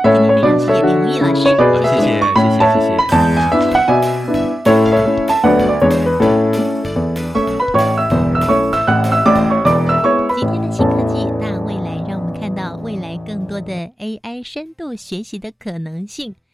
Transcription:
X:1
M:4/4
L:1/8
Q:"Swing" 1/4=156
K:A
V:1 name="Grand piano"
[Ace] c d [Ace]4 c | [GBd] [GBe]2 c' b [cea]2 b | a g e f [deg]4 | [EAc] [Ace]2 a [Bdf] d c B |
[CEA]6 [cc'] [Bb] | [cc'] [ee']2 [ee'] [cc'] [ee'] [ff'] [ee'] | [dd'] [cc'] [dd'] [ee'] [cc'] [Bb] z2 | [A,,,E,,E,A,CEa]8- |
[A,,,E,,E,A,CEa]8 |]
V:2 name="Grand piano"
[A,,C]2 [B,,D]2 [D,F]2 [C,E]2 | B,,2 [G,DE]2 [A,,C]2 [A,CE]2 | [E,,G,]2 [B,DE]2 B,,2 [B,DE]2 | [A,,C]2 [A,CE]2 [D,,F,A,B,D]2 [E,,G,B,D]2 |
A,,2 [A,C]2 E,,2 [A,C]2 | [A,,,A,,]2 [E,,,E,,]2 [A,CE]2 [A,,,A,,]2 | [A,,,A,,]2 [E,,,E,,]2 [G,B,E]2 [A,,,A,,]2 | z8 |
z8 |]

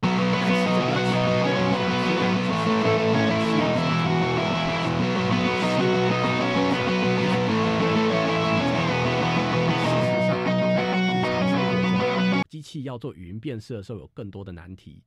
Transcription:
X:1
M:4/4
L:1/16
Q:1/4=192
K:B
V:1 name="Lead electric guitar"
z4 [B,B]4 [Dd]2 [Ff]4 [Dd]2- | [Dd]2 [Cc]4 [B,B]2 [B,B]6 z2 | z4 [=A,=A]4 [Cc]2 [Ee]4 [Dd]2 | [Ee]4 [Ff]4 [Ee]6 z2 |
z4 [B,B]4 [Dd]2 [Ff]4 [Dd]2- | [Dd]2 [Cc]4 [B,B]2 [B,B]6 z2 | z4 [=A,=A]4 [Cc]2 [Ee] [Ee]3 [Cc]2 | [B,B]12 [B,B]2 [Dd]2- |
[Dd]4 z2 [Dd]4 [Ff]2 [Ff]4 | [Dd]2 [Cc]2 [B,B]8 [B,B]2 [Cc]2 |]
V:2 name="Distorted electric guitar" clef=bass
[B,,F,B,]2 [B,,F,B,]2 [B,,F,B,]2 [B,,F,B,]2 [B,,F,B,]2 [B,,F,B,]2 [B,,F,B,]2 [B,,F,B,]2 | [B,,F,B,]2 [B,,F,B,]2 [B,,F,B,]2 [B,,F,B,]2 [B,,F,B,]2 [B,,F,B,]2 [B,,F,B,]2 [B,,F,B,]2 | [=A,,E,=A,]2 [A,,E,A,]2 [A,,E,A,]2 [A,,E,A,]2 [A,,E,A,]2 [A,,E,A,]2 [A,,E,A,]2 [E,,B,,E,]2 | [E,,B,,E,]2 [E,,B,,E,]2 [E,,B,,E,]2 [E,,B,,E,]2 [E,,B,,E,]2 [E,,B,,E,]2 [E,,B,,E,]2 [E,,B,,E,]2 |
[B,,F,B,]2 [B,,F,B,]2 [B,,F,B,]2 [B,,F,B,]2 [B,,F,B,]2 [B,,F,B,]2 [B,,F,B,]2 [B,,F,B,]2 | [B,,F,B,]2 [B,,F,B,]2 [B,,F,B,]2 [B,,F,B,]2 [B,,F,B,]2 [B,,F,B,]2 [B,,F,B,]2 [B,,F,B,]2 | [=A,,E,=A,]2 [A,,E,A,]2 [A,,E,A,]2 [A,,E,A,]2 [A,,E,A,]2 [A,,E,A,]2 [A,,E,A,]2 [E,,B,,E,]2 | [E,,B,,E,]2 [E,,B,,E,]2 [E,,B,,E,]2 [E,,B,,E,]2 [E,,B,,E,]2 [E,,B,,E,]2 [E,,B,,E,]2 [E,,B,,E,]2 |
z16 | z16 |]
V:3 name="Overdriven electric guitar" clef=bass
[B,,F,B,]2 [B,,F,B,]2 [B,,F,B,]2 [B,,F,B,]2 [B,,F,B,]2 [B,,F,B,]2 [B,,F,B,]2 [B,,F,B,]2 | [B,,F,B,]2 [B,,F,B,]2 [B,,F,B,]2 [B,,F,B,]2 [B,,F,B,]2 [B,,F,B,]2 [B,,F,B,]2 [B,,F,B,]2 | [=A,,E,=A,]2 [A,,E,A,]2 [A,,E,A,]2 [A,,E,A,]2 [A,,E,A,]2 [A,,E,A,]2 [A,,E,A,]2 [E,,B,,E,]2 | [E,,B,,E,]2 [E,,B,,E,]2 [E,,B,,E,]2 [E,,B,,E,]2 [E,,B,,E,]2 [E,,B,,E,]2 [E,,B,,E,]2 [E,,B,,E,]2 |
[B,,F,B,]2 [B,,F,B,]2 [B,,F,B,]2 [B,,F,B,]2 [B,,F,B,]2 [B,,F,B,]2 [B,,F,B,]2 [B,,F,B,]2 | [B,,F,B,]2 [B,,F,B,]2 [B,,F,B,]2 [B,,F,B,]2 [B,,F,B,]2 [B,,F,B,]2 [B,,F,B,]2 [B,,F,B,]2 | [=A,,E,=A,]2 [A,,E,A,]2 [A,,E,A,]2 [A,,E,A,]2 [A,,E,A,]2 [A,,E,A,]2 [A,,E,A,]2 [E,,B,,E,]2 | [E,,B,,E,]2 [E,,B,,E,]2 [E,,B,,E,]2 [E,,B,,E,]2 [E,,B,,E,]2 [E,,B,,E,]2 [E,,B,,E,]2 [E,,B,,E,]2 |
[B,,F,B,]2 [B,,F,]2 [B,,F,B,]2 [B,,F,]2 [B,,F,]2 [B,,F,B,]2 [B,,F,]2 [B,,F,]2 | [B,,F,B,]2 [B,,F,]2 [B,,F,B,]2 [B,,F,]2 [B,,F,]2 [B,,F,B,]2 [B,,F,]2 [B,,F,]2 |]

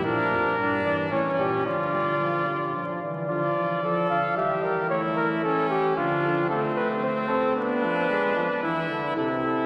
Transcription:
X:1
M:3/4
L:1/8
Q:1/4=112
K:Dm
V:1 name="Cornet"
B3 d ^c G | d4- d z | d3 f e B | ^c B A G F2 |
A =B c A B2- | =B4 A A |]
V:2 name="Trumpet"
D2 D2 ^C2 | F4- F z | F2 A2 G2 | E2 ^C2 D2 |
C2 C2 D2- | D2 E2 E2 |]
V:3 name="Trombone" clef=bass
F,2 G, E, E,2 | F, G, F, G, F, E, | F,2 F,2 G,2 | A,2 E,2 F,2 |
A,3 C =B, F, | ^G, F, E, D, C,2 |]
V:4 name="Bass trombone" clef=bass
B,, F,, G,,2 A,, B,, | D,4- D, z | D, E, F, D, E,2- | E,4 D, D, |
z6 | z6 |]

